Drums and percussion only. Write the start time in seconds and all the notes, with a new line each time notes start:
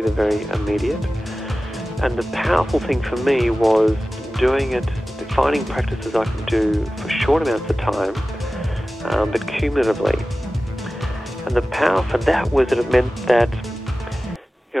0.07 kick, closed hi-hat, ride, cabasa
0.19 snare, cabasa
0.31 cross-stick, snare, open hi-hat, ride, cabasa
0.43 closed hi-hat, cabasa
0.54 kick, snare, clap, ride, cabasa
0.67 cross-stick, closed hi-hat, cabasa
0.78 kick, open hi-hat, ride, cabasa
0.91 closed hi-hat, mid tom, cabasa
1.02 kick, closed hi-hat, ride, cabasa
1.14 closed hi-hat, cabasa
1.26 open hi-hat, ride, cabasa
1.38 closed hi-hat, cabasa
1.49 kick, snare, clap, closed hi-hat, ride, cabasa
1.62 snare, cabasa
1.74 mid tom, open hi-hat, ride, cabasa
1.80 closed hi-hat
1.86 closed hi-hat, cabasa
1.97 kick, closed hi-hat, ride, cabasa
2.10 snare, cabasa
2.21 cross-stick, snare, open hi-hat, ride, cabasa
2.33 closed hi-hat, cabasa
2.45 kick, snare, clap, ride, cabasa
2.57 cross-stick, closed hi-hat, cabasa
2.69 kick, open hi-hat, ride, cabasa
2.81 closed hi-hat, mid tom, cabasa
2.93 kick, closed hi-hat, ride, cabasa
3.05 closed hi-hat, cabasa
3.17 cross-stick, mid tom, open hi-hat, ride, cabasa
3.29 snare, closed hi-hat, cabasa
3.40 kick, snare, clap, closed hi-hat, ride, cabasa
3.52 snare, cabasa
3.64 snare, open hi-hat, ride, cabasa
3.70 closed hi-hat
3.76 closed hi-hat, cabasa
3.88 kick, closed hi-hat, ride, cabasa
4.00 cabasa
4.12 cross-stick, open hi-hat, ride, cabasa
4.24 closed hi-hat, cabasa
4.35 kick, snare, clap, ride, cabasa
4.48 cross-stick, closed hi-hat, cabasa
4.59 kick, open hi-hat, ride, cabasa
4.71 closed hi-hat, mid tom, cabasa
4.83 kick, closed hi-hat, ride, cabasa
4.95 closed hi-hat, cabasa
5.07 snare, open hi-hat, ride, cabasa
5.19 closed hi-hat, cabasa
5.30 kick, clap, closed hi-hat, ride, cabasa
5.43 snare, ride, cabasa
5.55 snare, mid tom, open hi-hat, ride, cabasa
5.61 closed hi-hat
5.67 snare, closed hi-hat, ride, cabasa
5.78 kick, closed hi-hat, ride, cabasa
5.91 snare, cabasa
6.02 cross-stick, snare, open hi-hat, ride, cabasa
6.14 closed hi-hat, cabasa
6.25 kick, snare, clap, ride, cabasa
6.38 cross-stick, closed hi-hat, cabasa
6.50 kick, open hi-hat, ride, cabasa
6.62 closed hi-hat, mid tom, cabasa
6.74 kick, closed hi-hat, ride, cabasa
6.86 closed hi-hat, cabasa
6.97 cross-stick, mid tom, open hi-hat, ride, cabasa
7.10 snare, closed hi-hat, cabasa
7.21 kick, snare, clap, closed hi-hat, ride, cabasa
7.33 snare, cabasa
7.45 open hi-hat, cabasa
7.51 closed hi-hat
7.57 closed hi-hat, cabasa
7.69 kick, closed hi-hat, ride, cabasa
7.81 snare, cabasa
7.93 cross-stick, snare, open hi-hat, ride, cabasa
8.05 closed hi-hat, cabasa
8.16 kick, snare, clap, ride, cabasa
8.29 cross-stick, closed hi-hat, cabasa
8.40 kick, open hi-hat, ride, cabasa
8.52 closed hi-hat, mid tom, cabasa
8.64 kick, closed hi-hat, ride, cabasa
8.76 closed hi-hat, cabasa
8.88 open hi-hat, ride, cabasa
9.00 closed hi-hat, cabasa
9.11 kick, snare, clap, closed hi-hat, ride, cabasa
9.24 snare, cabasa
9.36 mid tom, open hi-hat, ride, cabasa
9.42 closed hi-hat
9.48 closed hi-hat, cabasa
9.59 kick, closed hi-hat, ride, cabasa
9.71 snare, cabasa
9.83 cross-stick, snare, open hi-hat, ride, cabasa
9.95 closed hi-hat, cabasa
10.06 kick, snare, clap, ride, cabasa
10.19 cross-stick, closed hi-hat, cabasa
10.31 kick, open hi-hat, ride, cabasa
10.43 closed hi-hat, mid tom, cabasa
10.55 kick, closed hi-hat, ride, cabasa
10.67 closed hi-hat, cabasa
10.78 cross-stick, mid tom, open hi-hat, ride, cabasa
10.91 snare, closed hi-hat, cabasa
11.02 kick, snare, clap, closed hi-hat, ride, cabasa
11.14 snare, cabasa
11.26 open hi-hat, cabasa
11.32 closed hi-hat
11.38 closed hi-hat, cabasa
11.50 kick, closed hi-hat, ride, cabasa
11.62 snare, cabasa
11.74 cross-stick, snare, open hi-hat, ride, cabasa
11.86 closed hi-hat, cabasa
11.97 kick, snare, clap, ride, cabasa
12.10 cross-stick, closed hi-hat, cabasa
12.21 kick, open hi-hat, ride, cabasa
12.33 closed hi-hat, mid tom, cabasa
12.45 kick, closed hi-hat, ride, cabasa
12.57 closed hi-hat, cabasa
12.69 open hi-hat, ride, cabasa
12.81 closed hi-hat, cabasa
12.92 kick, snare, clap, closed hi-hat, ride, cabasa
13.05 snare, cabasa
13.17 mid tom, open hi-hat, ride, cabasa
13.23 closed hi-hat
13.29 closed hi-hat, cabasa
13.40 kick, closed hi-hat, ride, cabasa
13.52 snare, cabasa
13.64 cross-stick, snare, open hi-hat, ride, cabasa
13.76 closed hi-hat, cabasa
13.87 kick, snare, clap, ride, cabasa
14.00 cross-stick, closed hi-hat, cabasa
14.12 kick, open hi-hat, ride, cabasa
14.24 closed hi-hat, mid tom, cabasa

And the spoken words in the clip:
they're very immediate. And the powerful thing for me was doing it, finding practices I could do for short amounts of time, um, but cumulatively. And the power for that was that it meant that you